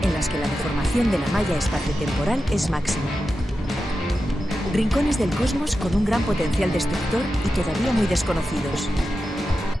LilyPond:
<<
  \new Staff \with { instrumentName = "Steel-string acoustic guitar" } { \time 4/4 \key g \minor \tempo 4 = 148 r1 | r1 | r1 | r1 |
r1 | <g, d g bes d' bes'>8 <g bes d' bes'>8 <g, d g bes d' bes'>8 <g bes d' bes'>8 <g bes d' bes'>4 <g, d g bes d' bes'>8 <g bes d' bes'>8 | }
  \new Staff \with { instrumentName = "Overdriven electric guitar" } { \clef bass \time 4/4 \key g \minor <d a d'>4 <c g c'>8 <g, d g>8 <bes, f>16 <cis aes cis'>8. <c g c'>4 | <g, d>16 <f, c>16 <g, d>16 <g, d>16 <c g>16 <g, d>16 r8 <g, d>8 r8 <g, d>16 <g, d>16 <d a>16 <g, d>16 | <g, d>16 r8 <g, d>16 <c g>16 <g, d g>8 <f c'>16 r16 <g, d>16 <g, d>16 r16 <g, d>16 <g, d>8 r16 | <g, d>16 <f, c>16 <g, d>16 <g, d>16 <c g>16 <g, d>16 r8 <g, d>8 r8 <g, d>16 <g, d>16 <d a>16 <g, d>16 |
<d a d'>4 <c g c'>8 <g, d g>8 <bes, f>16 <cis aes cis'>8. <c g c'>4 | <g, d g bes d'>2 <g, d g bes d'>2 | }
  \new Staff \with { instrumentName = "Overdriven electric guitar" } { \clef bass \time 4/4 \key g \minor <d a d'>4 <c g c'>8 <g, d g>8 <bes, f>16 <cis aes cis'>8. <c g c'>4 | <g, d>16 <f, c>16 <g, d>16 <g, d>16 <c g>16 <g, d>16 r8 <g, d>8 r8 <g, d>16 <g, d>16 <d a>16 <g, d>16 | <g, d>16 r8 <g, d>16 <c g>16 <g, d g>8 <f c'>16 r16 <g, d>16 <g, d>16 r16 <g, d>16 <g, d>8 r16 | <g, d>16 <f, c>16 <g, d>16 <g, d>16 <c g>16 <g, d>16 r8 <g, d>8 r8 <g, d>16 <g, d>16 <d a>16 <g, d>16 |
<d a d'>4 <c g c'>8 <g, d g>8 <bes, f>16 <cis aes cis'>8. <c g c'>4 | <g, d g>2~ <g, d g>8 <g, d g>8 <g, d g>4 | }
  \new Staff \with { instrumentName = "Fingered electric bass" } { \clef bass \time 4/4 \key g \minor d,4 c,8 g,,8 bes,,16 cis,8. c,4 | g,,16 f,,16 g,,16 g,,16 c,16 g,,16 r8 g,,8 r8 g,,16 g,,16 d,16 g,,16 | g,,16 r8 g,,16 c,16 g,,8 f,16 r16 g,,16 g,,16 r16 g,,16 g,,8 r16 | g,,16 f,,16 g,,16 g,,16 c,16 g,,16 r8 g,,8 r8 g,,16 g,,16 d,16 g,,16 |
d,4 c,8 g,,8 bes,,16 cis,8. c,4 | g,,8 r16 g,,8 g,,16 r16 g,,8 r8. d,16 r16 g,8 | }
  \new DrumStaff \with { instrumentName = "Drums" } \drummode { \time 4/4 <hh bd>4 <hh sn>4 <hh bd>8 bd8 <hh sn>4 | <cymc bd>8 bd8 <hh sn>4 <hh bd>8 bd8 <hh sn>4 | <hh bd>8 bd8 <hh sn>4 <hh bd>8 bd8 <hh sn>4 | <hh bd>8 bd8 <hh sn>8 sn8 <hh bd>8 bd8 <hh sn>4 |
<hh bd>4 <hh sn>4 <hh bd>8 bd8 <hh sn>8 sn16 tomfh16 | <hh bd>8 hh8 <hh sn>8 hh16 sn16 <hh bd>8 hh8 <hh sn>8 hh8 | }
>>